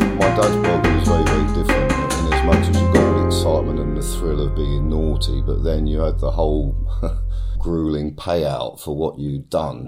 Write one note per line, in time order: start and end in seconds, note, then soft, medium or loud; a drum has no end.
0.00 0.16 G1 medium
0.00 0.15 G3 medium
0.00 0.15 G4 medium
0.00 high bongo medium
0.00 high conga medium
0.00 high timbale medium
0.00 maracas soft
0.21 0.81 A#1 medium
0.21 0.39 F4 medium
0.21 0.39 F5 medium
0.21 high bongo soft
0.21 high timbale medium
0.21 claves medium
0.21 maracas medium
0.42 0.60 G#3 medium
0.42 0.60 G#4 medium
0.42 high bongo medium
0.42 high conga soft
0.42 maracas medium
0.64 0.98 F4 medium
0.64 0.98 F5 medium
0.64 high bongo soft
0.64 high conga soft
0.64 high timbale medium
0.64 maracas soft
0.84 1.83 F1 medium
0.84 high bongo medium
0.84 low bongo medium
0.84 high conga soft
0.84 high timbale loud
0.84 claves medium
0.84 maracas soft
1.05 1.24 G#4 medium
1.05 1.24 G#5 medium
1.05 high bongo soft
1.05 high conga medium
1.05 maracas medium
1.26 1.62 G#3 medium
1.26 1.62 G#4 medium
1.26 high bongo medium
1.26 high conga soft
1.26 high timbale medium
1.26 maracas medium
1.48 high bongo soft
1.48 high conga soft
1.48 maracas soft
1.68 1.87 C4 medium
1.68 1.87 C5 medium
1.68 high bongo medium
1.68 high conga soft
1.68 high timbale loud
1.68 claves medium
1.68 maracas soft
1.89 2.48 C2 medium
1.89 2.25 C4 medium
1.89 2.25 C5 medium
1.89 high conga soft
1.89 high timbale medium
1.89 maracas medium
2.10 high bongo medium
2.10 high conga soft
2.10 maracas medium
2.31 2.66 G4 medium
2.31 2.66 G5 medium
2.31 high bongo soft
2.31 high conga soft
2.31 high timbale medium
2.31 claves medium
2.31 maracas soft
2.52 2.89 F2 medium
2.52 high bongo medium
2.52 low bongo medium
2.52 high conga medium
2.52 high timbale medium
2.52 maracas soft
2.73 2.92 C4 medium
2.73 2.92 C5 medium
2.73 high bongo soft
2.73 high conga medium
2.73 maracas medium
2.94 7.62 F1 medium
2.94 7.61 F3 medium
2.94 7.62 C4 medium
2.94 7.62 D#4 medium
2.94 7.62 F4 medium
2.94 7.62 G4 medium
2.94 7.62 G#4 medium
2.94 low bongo medium
2.94 low conga loud
2.94 low timbale medium
2.94 claves medium
2.94 maracas medium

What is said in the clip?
My dad's biography was very, very different in, in as much as you got all the excitement and the thrill of being naughty, but then you had the whole grueling payout for what you'd done.